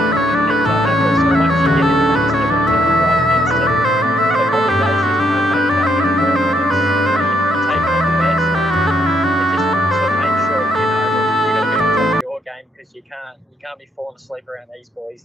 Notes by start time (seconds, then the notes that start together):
Already playing: D1 D2 A2 B3 B4
0.00 F#3 A3 D4
0.12 A2 E5
0.17 C#5
0.32 F#3 A3 D4 D5
0.49 F#3 A3 D4 B4
0.65 A1 A2 A4
0.83 G3 A3 C#4 C#5
0.99 G3 A3 C#4
1.15 E2 D5
1.31 G3 A3 C#4 E5 F#5
1.49 G3 A3 C#4 C#5
1.65 D1 D2 F#4
1.82 F#3 A3 D4 A4
2.00 F#3 A3 D4
2.16 A2 B4
2.30 F#3 A3 D4 E5
2.34 C#5
2.50 F#3 A3 D4 D5
2.67 E1 E2 E5
2.86 G3 B3 E4
3.02 G3 B3 E4
3.18 B2
3.36 G3 B3 E4
3.47 F#5
3.51 G3 B3 E4 B4
3.67 A2 D5
3.85 C5
4.02 A3 B3 C4 D5
4.18 A3 B3 C4 E5
4.30 F#5
4.35 C5
4.49 A3 A4 D5
4.53 B3 C4
4.69 G2 G4
4.83 G4 A4
5.03 G3 B3 D4 F#4
5.19 G3 B3 D4 G4
5.54 G3 B3 D4 B4
5.69 F#2 D5
5.83 C5 E5
6.00 D5 E5
6.04 F#3 A3 D4
6.18 F#3 A3 D4 E5
6.36 C5
6.53 F#3 A3 D4 D5
6.70 G2 B4
7.06 G3 B3 D4 C5
7.16 E5
7.20 G3 B3 D4 D5
7.51 B4 E5
7.57 G3 B3 D4
7.70 E2 D5
7.84 C5 E5
8.01 D5 E5
8.06 G3 E4 F#4
8.21 G3 E4 F#4 E5
8.38 B4
8.55 G3 E4 F#4 G4
8.70 F#2 F#4
8.87 F#4 A4
9.06 F#3 D4 E4
9.24 F#3 D4 E4 F#4
9.58 F#3 D4 E4 A4
9.73 G2 D5
9.91 C5
10.08 A3 B3 G4 D5
10.23 A3 B3 G4 E5
10.59 A3 B3 G4 D5
10.71 E5
10.75 A2 A4
11.11 A3 C4 E4
11.27 A3 C4 E4
11.62 A3 C4 E4 B4
11.76 A1 A2 E5
11.80 D5
11.96 A3 B3 C4 C5
12.12 A3 B3 C4 D5